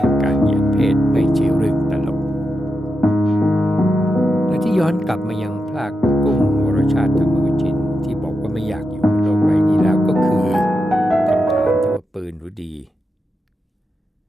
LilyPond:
<<
  \new Staff \with { instrumentName = "Upright piano" } { \time 4/4 \key cis \minor \tempo 4 = 80 r1 | r1 | r1 | r4. a''8 gis''8 fis''16 e''16 dis''16 cis''16 b'8 | }
  \new Staff \with { instrumentName = "Upright piano" } { \clef bass \time 4/4 \key cis \minor cis,8 gis,8 cis8 e2 r8 | gis,8 dis8 fis8 b2 r8 | cis,8 gis,8 cis8 e2 r8 | gis,8 dis8 fis8 b2 r8 | }
>>